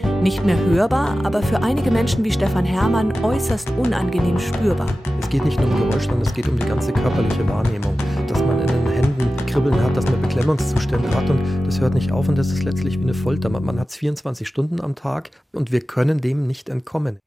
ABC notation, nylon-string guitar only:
X:1
M:4/4
L:1/8
Q:1/4=173
K:none
V:1 name="Nylon-string guitar"
[D,G,B,DG] [B,DG] [B,DG] [D,G,B,DG] z [B,DG] [G,B,DG]2 | [^C,^F,^A,^C^F] [A,CF] [A,CF] [C,F,A,CF] z [A,CF] [F,A,CF]2 | [E,B,EG] [B,EG] [E,B,EG] [B,EG] z [B,EG]2 [B,EG] | [^C,^F,^A,^C^F] [A,CF] [F,A,CF] [A,CF] z [A,CF]2 [A,CF] |
[D,G,B,DG] [D,G,B,DG] [B,DG]2 z2 [G,B,DG] [B,DG] | [^C,^F,^A,^C^F] [C,F,A,CF] [A,CF]2 z2 [F,A,CF] [A,CF] | [E,B,EG]2 [E,B,EG] [B,EG] z [B,EG]2 [B,EG] | [^C,^F,^A,^C^F]2 [F,A,CF] [A,CF] z [A,CF]2 [A,CF] |
[^F,,^C,^F,^A,^C^F]8- | [^F,,^C,^F,^A,^C^F]8 |]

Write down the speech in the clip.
Nicht mehr hörbar, aber für einige Menschen wie Stefan Hermann äußerst unangenehm spürbar. Es geht nicht nur um Geräusch, sondern es geht um die ganze körperliche Wahrnehmung, dass man in den Händen Kribbeln hat, dass man Beklemmungszustände hat und das hört nicht auf und das ist letztlich wie eine Folter. Man, man hat es 24 Stunden am Tag und wir können dem nicht entkommen.